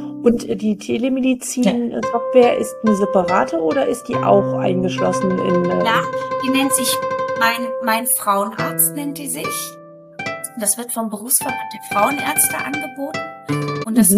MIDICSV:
0, 0, Header, 1, 2, 480
1, 0, Start_track
1, 0, Tempo, 841515
1, 904, Time_signature, 4, 2, 24, 8
1, 1388, Tempo, 859599
1, 2828, Tempo, 899550
1, 4748, Tempo, 816327
1, 7827, End_track
2, 0, Start_track
2, 0, Title_t, "Guzheng"
2, 0, Program_c, 0, 107
2, 0, Note_on_c, 0, 48, 42
2, 0, Note_on_c, 0, 55, 32
2, 0, Note_on_c, 0, 60, 33
2, 0, Note_on_c, 0, 62, 32
2, 0, Note_on_c, 0, 72, 58
2, 125, Note_off_c, 0, 72, 0
2, 187, Note_off_c, 0, 55, 0
2, 420, Note_off_c, 0, 48, 0
2, 423, Note_off_c, 0, 60, 0
2, 662, Note_off_c, 0, 62, 0
2, 1156, Note_on_c, 0, 72, 60
2, 1383, Note_on_c, 0, 74, 65
2, 1627, Note_off_c, 0, 72, 0
2, 1629, Note_on_c, 0, 72, 59
2, 1862, Note_on_c, 0, 76, 77
2, 2099, Note_off_c, 0, 74, 0
2, 2101, Note_on_c, 0, 74, 63
2, 2335, Note_on_c, 0, 48, 54
2, 2340, Note_off_c, 0, 72, 0
2, 2342, Note_on_c, 0, 72, 62
2, 2806, Note_off_c, 0, 72, 0
2, 2809, Note_on_c, 0, 72, 54
2, 2821, Note_off_c, 0, 76, 0
2, 2846, Note_off_c, 0, 72, 0
2, 2848, Note_on_c, 0, 72, 38
2, 2888, Note_off_c, 0, 72, 0
2, 2890, Note_on_c, 0, 72, 46
2, 2932, Note_off_c, 0, 72, 0
2, 2934, Note_on_c, 0, 72, 42
2, 2980, Note_off_c, 0, 72, 0
2, 2982, Note_on_c, 0, 72, 47
2, 3020, Note_off_c, 0, 72, 0
2, 3022, Note_on_c, 0, 72, 39
2, 3083, Note_off_c, 0, 72, 0
2, 3085, Note_on_c, 0, 72, 40
2, 3108, Note_off_c, 0, 72, 0
2, 3110, Note_on_c, 0, 72, 39
2, 3117, Note_off_c, 0, 74, 0
2, 3161, Note_off_c, 0, 72, 0
2, 3164, Note_on_c, 0, 72, 41
2, 3198, Note_off_c, 0, 72, 0
2, 3200, Note_on_c, 0, 72, 36
2, 3248, Note_off_c, 0, 72, 0
2, 3250, Note_on_c, 0, 72, 41
2, 3289, Note_off_c, 0, 72, 0
2, 3291, Note_on_c, 0, 72, 35
2, 3325, Note_off_c, 0, 72, 0
2, 3327, Note_on_c, 0, 72, 40
2, 3372, Note_off_c, 0, 72, 0
2, 3374, Note_on_c, 0, 72, 32
2, 3420, Note_off_c, 0, 72, 0
2, 3423, Note_on_c, 0, 72, 39
2, 3464, Note_off_c, 0, 72, 0
2, 3466, Note_on_c, 0, 72, 34
2, 3518, Note_off_c, 0, 72, 0
2, 3520, Note_on_c, 0, 72, 39
2, 3564, Note_off_c, 0, 72, 0
2, 3566, Note_on_c, 0, 72, 34
2, 3605, Note_off_c, 0, 72, 0
2, 3607, Note_on_c, 0, 72, 40
2, 3645, Note_off_c, 0, 72, 0
2, 3647, Note_on_c, 0, 72, 36
2, 3687, Note_off_c, 0, 72, 0
2, 3689, Note_on_c, 0, 72, 37
2, 3725, Note_off_c, 0, 72, 0
2, 3727, Note_on_c, 0, 72, 34
2, 3768, Note_off_c, 0, 72, 0
2, 3770, Note_on_c, 0, 72, 39
2, 3771, Note_off_c, 0, 48, 0
2, 3820, Note_off_c, 0, 72, 0
2, 3822, Note_on_c, 0, 72, 39
2, 3844, Note_off_c, 0, 72, 0
2, 3847, Note_on_c, 0, 72, 46
2, 3897, Note_off_c, 0, 72, 0
2, 3899, Note_on_c, 0, 72, 40
2, 3942, Note_off_c, 0, 72, 0
2, 3944, Note_on_c, 0, 72, 45
2, 3984, Note_off_c, 0, 72, 0
2, 3987, Note_on_c, 0, 72, 43
2, 4036, Note_off_c, 0, 72, 0
2, 4038, Note_on_c, 0, 72, 47
2, 4078, Note_off_c, 0, 72, 0
2, 4080, Note_on_c, 0, 72, 41
2, 4115, Note_off_c, 0, 72, 0
2, 4117, Note_on_c, 0, 72, 46
2, 4735, Note_on_c, 0, 52, 52
2, 4742, Note_on_c, 0, 76, 78
2, 5217, Note_off_c, 0, 72, 0
2, 5237, Note_on_c, 0, 74, 73
2, 5678, Note_on_c, 0, 79, 56
2, 5716, Note_off_c, 0, 76, 0
2, 5718, Note_on_c, 0, 76, 80
2, 6190, Note_off_c, 0, 52, 0
2, 6322, Note_off_c, 0, 74, 0
2, 6394, Note_on_c, 0, 81, 66
2, 6437, Note_off_c, 0, 79, 0
2, 6439, Note_on_c, 0, 79, 80
2, 6688, Note_off_c, 0, 79, 0
2, 6690, Note_on_c, 0, 79, 79
2, 6728, Note_off_c, 0, 76, 0
2, 6730, Note_off_c, 0, 79, 0
2, 6732, Note_on_c, 0, 79, 55
2, 6754, Note_off_c, 0, 79, 0
2, 6757, Note_on_c, 0, 79, 61
2, 6803, Note_off_c, 0, 79, 0
2, 6805, Note_on_c, 0, 79, 57
2, 6850, Note_off_c, 0, 79, 0
2, 6853, Note_on_c, 0, 79, 66
2, 6894, Note_off_c, 0, 79, 0
2, 6897, Note_on_c, 0, 79, 54
2, 6952, Note_off_c, 0, 79, 0
2, 6954, Note_on_c, 0, 79, 63
2, 6996, Note_off_c, 0, 79, 0
2, 6998, Note_on_c, 0, 79, 58
2, 7034, Note_off_c, 0, 79, 0
2, 7036, Note_on_c, 0, 79, 63
2, 7087, Note_off_c, 0, 79, 0
2, 7089, Note_on_c, 0, 79, 62
2, 7171, Note_off_c, 0, 79, 0
2, 7174, Note_on_c, 0, 79, 90
2, 7244, Note_off_c, 0, 81, 0
2, 7412, Note_on_c, 0, 76, 89
2, 7615, Note_on_c, 0, 50, 53
2, 7637, Note_on_c, 0, 74, 76
2, 7689, Note_off_c, 0, 74, 0
2, 7692, Note_on_c, 0, 74, 59
2, 7726, Note_off_c, 0, 74, 0
2, 7728, Note_on_c, 0, 74, 64
2, 7770, Note_off_c, 0, 74, 0
2, 7772, Note_on_c, 0, 74, 52
2, 7805, Note_off_c, 0, 74, 0
2, 7808, Note_on_c, 0, 74, 59
2, 7827, Note_off_c, 0, 50, 0
2, 7827, Note_off_c, 0, 74, 0
2, 7827, Note_off_c, 0, 76, 0
2, 7827, Note_off_c, 0, 79, 0
2, 7827, End_track
0, 0, End_of_file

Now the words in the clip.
Und die Telemedizin-Software ja. ist eine separate oder ist die auch eingeschlossen in? Ähm ja, die nennt sich mein, mein Frauenarzt nennt die sich. Das wird vom Berufsverband der Frauenärzte angeboten. Und das mhm.